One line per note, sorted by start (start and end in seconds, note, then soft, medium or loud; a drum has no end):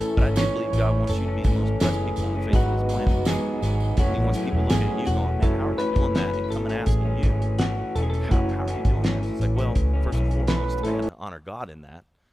0.00 0.18 A2 medium
0.00 0.18 E3 medium
0.00 0.18 A3 medium
0.00 2.12 A3 medium
0.00 2.49 A3 medium
0.00 0.17 C#4 medium
0.00 2.12 C#4 medium
0.00 2.50 C#4 medium
0.00 2.13 E4 medium
0.00 2.50 E4 medium
0.00 0.38 A4 medium
0.00 2.14 C#5 medium
0.00 closed hi-hat medium
0.17 0.47 G#1 medium
0.17 0.35 E3 soft
0.17 0.35 A3 medium
0.17 0.36 C#4 medium
0.17 kick medium
0.17 tambourine soft
0.35 0.71 A2 medium
0.35 0.72 E3 medium
0.35 0.73 A3 medium
0.35 0.73 C#4 medium
0.35 1.11 C#5 loud
0.35 snare loud
0.35 closed hi-hat medium
0.35 tambourine medium
0.72 1.02 A1 loud
0.72 1.26 A2 medium
0.72 1.27 E3 medium
0.72 1.26 A3 medium
0.72 1.25 C#4 medium
0.72 closed hi-hat medium
0.72 tambourine soft
1.07 1.38 F#1 medium
1.07 1.84 A4 medium
1.07 closed hi-hat medium
1.07 tambourine soft
1.26 1.44 E3 soft
1.26 1.45 A3 medium
1.26 1.44 C#4 medium
1.44 1.74 G#1 loud
1.44 1.63 A2 medium
1.44 1.63 E3 medium
1.44 1.63 A3 medium
1.44 1.62 C#4 medium
1.44 kick medium
1.44 closed hi-hat medium
1.44 tambourine soft
1.63 1.80 E3 soft
1.63 1.81 A3 soft
1.63 1.81 C#4 medium
1.80 2.10 F#1 medium
1.80 2.35 A2 medium
1.80 2.35 E3 medium
1.80 2.35 A3 medium
1.80 2.33 C#4 medium
1.80 2.56 G#4 medium
1.80 snare loud
1.80 closed hi-hat medium
1.80 tambourine medium
2.16 2.46 F#1 medium
2.16 closed hi-hat medium
2.16 tambourine soft
2.35 2.53 E3 soft
2.35 2.54 A3 medium
2.35 2.53 C#4 medium
2.50 2.97 G#1 loud
2.50 3.07 G#2 medium
2.50 3.08 F#3 medium
2.50 3.93 G#3 medium
2.50 3.96 G#3 medium
2.50 3.96 B3 medium
2.50 3.07 B3 medium
2.50 3.94 D#4 medium
2.50 3.96 F#4 medium
2.50 3.95 F#4 medium
2.50 kick loud
2.50 closed hi-hat medium
2.50 tambourine soft
2.55 3.06 D#4 medium
2.55 3.29 F#4 medium
2.55 3.96 B4 medium
2.89 closed hi-hat medium
2.89 tambourine soft
3.07 3.36 F#1 medium
3.07 3.24 F#3 soft
3.07 3.26 B3 soft
3.07 3.25 D#4 medium
3.07 kick medium
3.07 snare soft
3.07 tambourine soft
3.25 3.60 G#2 medium
3.25 3.61 F#3 medium
3.25 3.62 B3 medium
3.25 3.62 D#4 medium
3.25 4.01 G#4 medium
3.25 snare loud
3.25 closed hi-hat medium
3.25 tambourine medium
3.61 3.91 G#1 loud
3.61 3.97 G#2 medium
3.61 3.98 F#3 medium
3.61 3.99 B3 medium
3.61 3.99 D#4 medium
3.61 closed hi-hat medium
3.61 tambourine soft
3.80 tambourine soft
3.96 4.12 F#1 loud
3.96 4.16 F#2 medium
3.96 4.16 E3 medium
3.96 5.41 F#3 medium
3.96 5.38 A3 medium
3.96 5.41 A3 medium
3.96 4.16 A3 medium
3.96 5.41 C#4 medium
3.96 5.39 E4 medium
3.96 5.41 E4 medium
3.96 5.40 F#4 medium
3.96 5.03 F#4 medium
3.96 5.41 G#4 medium
3.96 kick medium
3.96 closed hi-hat medium
3.96 tambourine soft
4.00 4.15 C#4 medium
4.00 5.41 C#5 medium
4.16 4.31 A1 medium
4.16 4.34 E3 soft
4.16 4.35 A3 soft
4.16 4.34 C#4 medium
4.34 4.52 F#2 medium
4.34 4.52 E3 medium
4.34 4.53 A3 medium
4.34 4.51 C#4 medium
4.34 closed hi-hat medium
4.34 tambourine soft
4.52 4.67 E1 medium
4.52 4.70 E3 soft
4.52 4.71 A3 soft
4.52 4.70 C#4 medium
4.70 4.85 G#1 medium
4.70 5.24 F#2 medium
4.70 5.25 E3 medium
4.70 5.25 A3 medium
4.70 5.23 C#4 medium
4.70 5.08 G#4 loud
4.70 snare loud
4.70 closed hi-hat loud
4.70 tambourine medium
5.05 5.35 E1 medium
5.05 5.44 F#4 medium
5.05 closed hi-hat medium
5.05 tambourine soft
5.24 5.42 E3 soft
5.24 5.43 A3 medium
5.24 5.42 C#4 medium
5.40 5.71 F#1 loud
5.40 5.76 F#2 medium
5.40 5.77 E3 medium
5.40 8.26 A3 medium
5.40 8.27 E4 medium
5.40 8.28 F#4 medium
5.40 5.80 A4 medium
5.40 kick medium
5.40 closed hi-hat medium
5.44 5.78 A3 medium
5.44 5.79 C#4 medium
5.44 8.28 C#5 medium
5.78 5.96 F#2 medium
5.78 5.96 E3 medium
5.78 5.97 A3 medium
5.78 5.95 C#4 medium
5.78 6.43 B4 loud
5.78 closed hi-hat medium
5.96 6.51 F#1 medium
5.96 6.14 E3 soft
5.96 6.14 A3 soft
5.96 6.14 C#4 medium
5.96 kick medium
5.96 closed hi-hat soft
6.14 6.32 F#2 medium
6.14 6.33 E3 medium
6.14 6.33 A3 medium
6.14 6.31 C#4 medium
6.14 snare loud
6.14 closed hi-hat medium
6.32 6.70 E3 soft
6.32 6.68 A3 soft
6.32 6.67 C#4 soft
6.32 closed hi-hat soft
6.44 6.51 B4 medium
6.50 6.80 G#1 medium
6.50 6.88 A4 medium
6.50 closed hi-hat medium
6.68 7.06 E3 soft
6.68 7.04 A3 soft
6.68 7.03 C#4 medium
6.68 closed hi-hat soft
6.86 7.16 A1 medium
6.86 7.55 G#4 medium
6.86 kick medium
6.86 closed hi-hat medium
7.04 7.22 E3 soft
7.04 7.23 A3 soft
7.04 7.23 C#4 medium
7.22 7.81 G#1 medium
7.22 7.41 F#2 medium
7.22 7.41 E3 medium
7.22 7.40 A3 medium
7.22 7.39 C#4 medium
7.22 kick medium
7.22 closed hi-hat medium
7.40 7.58 E3 soft
7.40 7.59 A3 soft
7.40 7.59 C#4 medium
7.40 closed hi-hat soft
7.59 7.77 F#2 medium
7.59 7.77 E3 medium
7.59 7.77 A3 medium
7.59 7.76 C#4 medium
7.59 7.96 F#4 medium
7.59 snare loud
7.59 closed hi-hat medium
7.77 7.95 E3 soft
7.77 7.96 A3 soft
7.77 7.95 C#4 soft
7.95 8.24 E1 medium
7.95 8.30 F#2 medium
7.95 8.30 E3 medium
7.95 8.31 A3 medium
7.95 8.31 C#4 medium
7.95 8.03 A4 medium
7.95 closed hi-hat medium
8.03 8.09 G#4 medium
8.10 8.32 A4 medium
8.10 closed hi-hat soft
8.29 8.75 F#1 loud
8.29 8.66 F#2 medium
8.29 8.66 E3 medium
8.29 10.79 A3 medium
8.29 8.67 A3 medium
8.29 8.68 C#4 medium
8.29 10.80 E4 medium
8.29 9.00 F#4 medium
8.29 10.81 F#4 medium
8.29 kick loud
8.29 closed hi-hat medium
8.34 10.81 C#5 medium
8.49 closed hi-hat soft
8.67 8.85 F#2 medium
8.67 8.86 E3 medium
8.67 8.85 A3 medium
8.67 8.83 C#4 medium
8.67 closed hi-hat medium
8.85 9.29 G#1 medium
8.85 9.02 E3 soft
8.85 9.03 A3 soft
8.85 9.03 C#4 soft
8.85 kick medium
8.85 closed hi-hat soft
9.03 9.21 F#2 medium
9.03 9.22 E3 medium
9.03 9.20 A3 medium
9.03 9.19 C#4 medium
9.03 snare loud
9.03 closed hi-hat medium
9.20 9.58 E3 soft
9.20 9.57 A3 medium
9.20 9.55 C#4 medium
9.20 closed hi-hat soft
9.40 9.69 A1 medium
9.40 closed hi-hat medium
9.56 9.95 E3 soft
9.56 9.94 A3 medium
9.56 9.92 C#4 medium
9.56 closed hi-hat soft
9.75 10.05 C#2 medium
9.75 kick medium
9.75 closed hi-hat medium
9.94 10.11 E3 soft
9.94 10.12 A3 medium
9.94 10.12 C#4 medium
10.11 10.84 B1 medium
10.11 10.30 F#2 medium
10.11 10.30 E3 medium
10.11 10.30 A3 medium
10.11 10.28 C#4 medium
10.11 closed hi-hat medium
10.30 10.47 E3 soft
10.30 10.48 A3 soft
10.30 10.48 C#4 medium
10.30 closed hi-hat soft
10.47 10.83 F#2 medium
10.47 10.84 E3 medium
10.47 10.85 A3 medium
10.47 10.85 C#4 medium
10.47 10.85 B4 loud
10.47 snare loud
10.47 closed hi-hat medium
10.82 11.09 A1 medium
10.82 11.09 A2 medium
10.82 11.09 E3 medium
10.82 11.09 A3 medium
10.82 11.09 C#4 medium
10.82 11.09 E4 medium
10.82 11.09 A4 medium
10.82 closed hi-hat medium
10.87 11.09 C#4 medium
10.87 10.92 C5 medium
10.93 11.09 C#5 medium
11.02 closed hi-hat soft